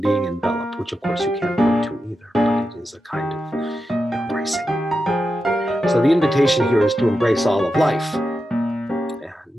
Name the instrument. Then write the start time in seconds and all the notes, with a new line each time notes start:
upright piano
0.05 C4 C5 C6
0.43 A#3 A#4 A#5
1.04 F3 F4 F5
1.19 G3 G4 G5
1.42 F3 F4 F5
1.58 A#2 A#3 D4 G#4
2.35 A#2 A#3 D4 G#4
3.13 D#3 G4
3.52 A#3 D#4 G4
3.90 A#2 D#5
4.12 G5
4.29 A#3 D#4 G4
4.53 F5
4.67 D#3 G4 G5
4.91 A#5
5.06 F3 G#4 G5
5.45 G3 A#4 F5
5.68 D#5
5.83 F3 G#4 D5
6.21 D#3 G4 C#5
6.45 C5
6.60 A#3 C#4 G4 A#4
6.81 C5
6.98 A#2
7.20 C#5
7.36 A#3 C#4 G4
7.59 C#5
7.74 D#3 G4 D#5
8.13 A#3 C#4 G4
8.51 A#2
8.89 A#3 C#4 G4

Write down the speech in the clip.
being enveloped, which of course you can't point to either, but it is a kind of embracing. So the invitation here is to embrace all of life. And